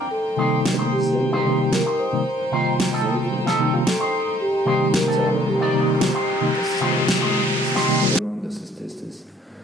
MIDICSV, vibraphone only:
0, 0, Header, 1, 2, 480
1, 0, Start_track
1, 0, Tempo, 535714
1, 105, Time_signature, 4, 2, 24, 8
1, 7336, End_track
2, 0, Start_track
2, 0, Title_t, "Vibraphone"
2, 0, Program_c, 0, 11
2, 100, Note_on_c, 0, 69, 96
2, 548, Note_off_c, 0, 69, 0
2, 825, Note_on_c, 0, 67, 78
2, 1541, Note_on_c, 0, 70, 87
2, 1566, Note_off_c, 0, 67, 0
2, 1782, Note_on_c, 0, 72, 89
2, 1790, Note_off_c, 0, 70, 0
2, 2230, Note_off_c, 0, 72, 0
2, 3470, Note_on_c, 0, 69, 90
2, 3914, Note_off_c, 0, 69, 0
2, 3948, Note_on_c, 0, 67, 91
2, 4430, Note_on_c, 0, 70, 95
2, 4441, Note_off_c, 0, 67, 0
2, 4725, Note_off_c, 0, 70, 0
2, 4752, Note_on_c, 0, 69, 90
2, 4912, Note_on_c, 0, 67, 83
2, 4913, Note_off_c, 0, 69, 0
2, 7273, Note_off_c, 0, 67, 0
2, 7336, End_track
0, 0, End_of_file